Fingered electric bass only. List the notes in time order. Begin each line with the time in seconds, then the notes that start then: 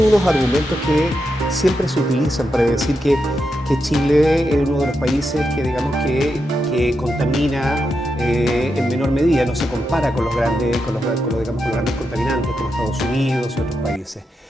0.00 C2
0.41 C2
0.83 C2
1.26 C2
1.82 C3
2.25 C2
2.67 C2
3.10 C2
3.52 C2
4.09 C2
4.51 D2
4.94 D2
5.36 D2
5.79 D2
6.35 D3
6.78 D2
7.20 D2
7.63 D2
8.05 D2
8.62 G2
9.04 C2
9.47 C2
9.89 C2
10.32 C2
10.88 C3
11.31 C2
11.73 C2
12.16 C2
12.58 C2
13.15 C3
13.57 D2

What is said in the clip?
unos argumentos que siempre se utilizan para decir que, que Chile es uno de los países que digamos que, que contamina eh, en menor medida, no se compara con los grandes, con los, digamos, con los grandes contaminantes como Estados Unidos y otros países.